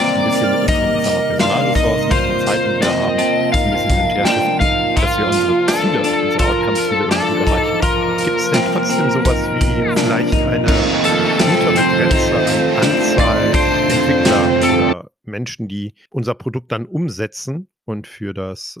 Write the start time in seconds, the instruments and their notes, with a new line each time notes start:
Already playing: ambient pad C3 D#3 G3 A#3 A#4, clean electric guitar C4, electric slide guitar D5, synth bell A#5
0.21 synth bell D6
0.32 clean electric guitar C4, closed hi-hat
0.43 synth bell F6
0.68 clean electric guitar D#4, electric slide guitar D#5, kick, closed hi-hat
1.04 closed hi-hat
1.39 clean electric guitar D4, electric slide guitar F5, synth bell C6, snare, closed hi-hat
1.75 clean electric guitar D#4, electric slide guitar D#5, kick, closed hi-hat
2.11 ambient pad F3 F4, clean electric guitar F4, electric slide guitar C5, kick, closed hi-hat
2.46 closed hi-hat
2.82 clean electric guitar C4, electric slide guitar D#5, snare, closed hi-hat
3.18 clean electric guitar C4, synth bell A5, closed hi-hat
3.52 clean electric guitar D#4, electric slide guitar F5, kick, closed hi-hat
3.89 kick, closed hi-hat
4.25 clean electric guitar D4, electric slide guitar G5, snare, closed hi-hat
4.60 clean electric guitar D#4, electric slide guitar F5, kick, closed hi-hat
4.96 electric slide guitar F4, clean electric guitar F4, ambient pad A5, kick, closed hi-hat
5.32 closed hi-hat
5.68 clean electric guitar D4, electric slide guitar A4, snare, closed hi-hat
6.04 clean electric guitar D4, closed hi-hat
6.39 clean electric guitar F4, electric slide guitar A#4, kick, closed hi-hat
6.75 closed hi-hat
6.91 electric slide guitar A4
7.11 clean electric guitar D4, electric slide guitar A4, synth bell D6, snare, closed hi-hat
7.47 clean electric guitar D#4, kick, closed hi-hat
7.82 ambient pad C3 A#3 A#4, clean electric guitar F4, electric slide guitar A#4, kick, closed hi-hat
8.18 closed hi-hat
8.54 clean electric guitar C4, snare, closed hi-hat
8.90 clean electric guitar C4, closed hi-hat
9.25 clean electric guitar D#4, kick, closed hi-hat
9.61 kick, closed hi-hat
9.96 clean electric guitar D4, snare, closed hi-hat
10.32 clean electric guitar D#4, kick, closed hi-hat
10.66 overdriven electric guitar F2 C3 D#3, ambient pad D#3 A3 C4 F4 A4, clean electric guitar D#4, kick, crash
10.71 overdriven electric guitar A3 C4 F4
11.04 electric slide guitar A4, synth bell A5, closed hi-hat
11.39 clean electric guitar C4, snare, closed hi-hat, tambourine
11.75 clean electric guitar C4, electric slide guitar C5, closed hi-hat
12.09 overdriven electric guitar D#3 A3, clean electric guitar D#4, kick, closed hi-hat
12.13 overdriven electric guitar C4 F4
12.45 overdriven electric guitar C4 F4, closed hi-hat
12.49 overdriven electric guitar D#3 A3
12.82 clean electric guitar D4, snare, closed hi-hat, tambourine
13.18 clean electric guitar D#4, electric slide guitar D5, synth bell C6, kick, closed hi-hat
13.51 overdriven electric guitar F2 C3 F3, ambient pad F2 D3 A4, clean electric guitar D4, electric slide guitar C5, kick, closed hi-hat
13.57 overdriven electric guitar A3 D4 F4
13.89 closed hi-hat
14.25 clean electric guitar C4, snare, closed hi-hat, tambourine
14.61 clean electric guitar C4, electric slide guitar A4, closed hi-hat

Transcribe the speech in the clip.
so ein bisschen mit unseren, ich sag mal, Personalressourcen, unseren Zeiten, die wir haben, so ein bisschen hin und her shiften, dass wir unsere Ziele, unsere Outcome-Ziele irgendwie gut erreichen. Gibt es denn trotzdem sowas wie vielleicht eine untere Grenze an Anzahl Entwickler oder Menschen, die unser Produkt dann umsetzen und für das,